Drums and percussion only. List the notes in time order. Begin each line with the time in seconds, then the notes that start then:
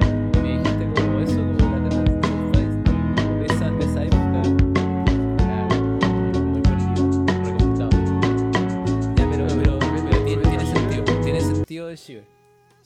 0.01 kick, cross-stick, closed hi-hat
0.34 kick, closed hi-hat
0.64 cross-stick, closed hi-hat
0.96 cross-stick, closed hi-hat
1.29 closed hi-hat
1.59 kick, closed hi-hat
1.91 closed hi-hat
2.07 kick
2.23 cross-stick, closed hi-hat
2.54 kick, closed hi-hat
2.86 kick, closed hi-hat
3.17 cross-stick, closed hi-hat
3.48 cross-stick, closed hi-hat
3.81 closed hi-hat
4.12 kick, closed hi-hat
4.44 closed hi-hat
4.59 kick
4.75 cross-stick, closed hi-hat
5.07 kick, cross-stick, closed hi-hat
5.39 kick, closed hi-hat
5.70 cross-stick, closed hi-hat
6.01 cross-stick, closed hi-hat
6.34 closed hi-hat
6.65 kick, closed hi-hat, shaker
6.79 shaker
6.96 closed hi-hat, shaker
7.12 shaker
7.28 cross-stick, closed hi-hat, shaker
7.44 shaker
7.59 kick, closed hi-hat, shaker
7.75 shaker
7.91 kick, closed hi-hat, shaker
8.06 shaker
8.22 cross-stick, closed hi-hat, shaker
8.38 shaker
8.53 cross-stick, closed hi-hat, shaker
8.69 shaker
8.87 closed hi-hat, shaker
9.02 shaker
9.17 kick, closed hi-hat, shaker
9.32 shaker
9.49 closed hi-hat, shaker
9.65 kick, shaker
9.81 cross-stick, closed hi-hat, shaker
9.97 shaker
10.12 kick, cross-stick, closed hi-hat, shaker
10.29 shaker
10.45 kick, closed hi-hat, shaker
10.59 shaker
10.75 cross-stick, closed hi-hat, shaker
10.91 shaker
11.07 cross-stick, closed hi-hat, shaker
11.22 shaker
11.40 closed hi-hat, shaker
11.54 shaker